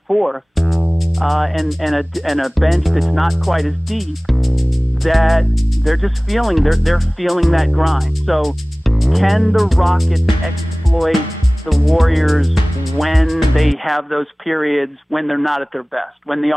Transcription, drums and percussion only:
0.57 shaker medium
0.72 shaker soft
1.01 shaker medium
1.14 shaker medium
1.30 shaker soft
1.58 shaker medium
1.71 shaker medium
1.86 shaker soft
2.15 shaker medium
2.29 shaker medium
2.44 shaker soft
2.72 shaker medium
2.85 shaker medium
3.01 shaker soft
3.30 shaker medium
3.43 shaker medium
3.58 shaker soft
3.87 shaker medium
4.00 shaker medium
4.15 shaker soft
4.44 shaker medium
4.58 shaker medium
4.72 shaker soft
5.01 shaker medium
5.14 shaker medium
5.29 shaker medium
5.57 shaker medium
5.72 shaker medium
5.86 shaker soft
6.15 shaker medium
6.29 shaker medium
6.43 shaker medium
6.72 shaker medium
6.86 shaker medium
7.01 shaker soft
7.29 shaker medium
7.43 shaker medium
7.58 shaker medium
7.87 shaker medium
8.01 shaker medium
8.15 shaker soft
8.44 shaker medium
8.58 shaker medium
8.72 shaker soft
9.01 shaker medium
9.15 shaker medium
9.29 shaker soft
9.59 shaker medium
9.71 kick loud
9.71 shaker medium
9.86 shaker soft
10.00 shaker medium
10.15 shaker soft
10.28 kick loud
10.28 snare medium
10.28 shaker medium
10.43 shaker soft
10.57 shaker medium
10.71 shaker soft
10.85 kick loud
10.85 shaker medium
11.00 shaker soft
11.14 snare medium
11.14 shaker medium
11.30 shaker medium
11.43 kick loud
11.43 shaker medium
11.57 shaker soft
11.72 shaker medium
11.87 shaker medium
12.00 kick loud
12.00 shaker medium
12.15 shaker soft
12.28 shaker medium
12.43 shaker soft
12.57 kick loud
12.57 snare medium
12.57 shaker medium
12.72 shaker soft
12.86 shaker medium
13.01 shaker soft
13.14 kick loud
13.14 shaker medium
13.29 shaker soft
13.42 snare medium
13.42 shaker medium
13.58 shaker soft

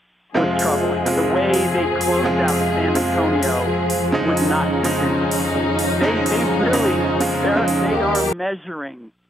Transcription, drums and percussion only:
0.59 open hi-hat loud
1.06 open hi-hat medium
1.54 open hi-hat medium
2.01 open hi-hat medium
2.48 open hi-hat loud
2.95 open hi-hat medium
3.43 open hi-hat loud
3.90 open hi-hat medium
4.37 open hi-hat loud
4.84 open hi-hat medium
5.31 open hi-hat loud
5.79 open hi-hat medium
6.26 open hi-hat loud
6.73 open hi-hat medium
7.21 open hi-hat loud
7.68 open hi-hat medium
8.15 open hi-hat loud

